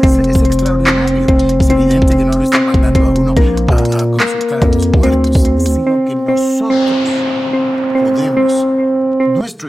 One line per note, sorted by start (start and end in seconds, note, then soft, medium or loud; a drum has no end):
0.03 0.34 F1 loud
0.03 0.85 C4 loud
0.03 kick loud
0.03 closed hi-hat medium
0.24 closed hi-hat medium
0.35 1.25 F1 loud
0.35 kick medium
0.45 closed hi-hat medium
0.52 closed hi-hat medium
0.59 closed hi-hat medium
0.66 closed hi-hat medium
0.87 1.27 C4 medium
0.87 clap loud
0.87 closed hi-hat medium
1.07 closed hi-hat medium
1.28 1.59 F1 loud
1.28 1.69 C4 medium
1.28 kick loud
1.28 closed hi-hat medium
1.39 closed hi-hat medium
1.49 closed hi-hat medium
1.60 2.00 F1 loud
1.60 kick medium
1.70 2.52 C4 loud
1.70 closed hi-hat medium
1.91 closed hi-hat medium
2.02 2.42 F1 loud
2.02 kick medium
2.12 closed hi-hat medium
2.32 closed hi-hat medium
2.53 2.94 C4 medium
2.53 clap loud
2.53 closed hi-hat medium
2.74 2.94 F1 loud
2.74 kick loud
2.74 closed hi-hat medium
2.95 3.35 F1 loud
2.95 3.37 C4 medium
2.95 kick loud
2.95 closed hi-hat medium
3.16 closed hi-hat medium
3.37 3.67 A#1 loud
3.37 4.19 A#3 medium
3.37 kick loud
3.37 closed hi-hat medium
3.57 closed hi-hat medium
3.68 4.18 A#2 loud
3.68 kick medium
3.78 closed hi-hat medium
3.85 closed hi-hat medium
3.92 closed hi-hat medium
3.99 closed hi-hat medium
4.20 4.60 A#3 medium
4.20 clap loud
4.20 closed hi-hat medium
4.41 closed hi-hat medium
4.62 4.92 F2 loud
4.62 5.03 A#3 medium
4.62 kick medium
4.62 closed hi-hat medium
4.73 closed hi-hat medium
4.82 closed hi-hat medium
4.94 5.34 D2 loud
4.94 kick medium
5.03 5.85 C4 medium
5.03 closed hi-hat medium
5.24 closed hi-hat medium
5.35 5.57 D2 loud
5.35 kick medium
5.45 closed hi-hat medium
5.56 5.67 E2 loud
5.66 5.76 D2 loud
5.66 closed hi-hat medium
5.87 6.27 C4 medium
6.28 6.69 C4 medium
6.70 7.52 C4 loud
6.70 downlifter medium
7.53 7.94 C4 medium
7.95 8.35 C4 medium
8.37 9.19 C4 loud
9.20 9.41 C4 medium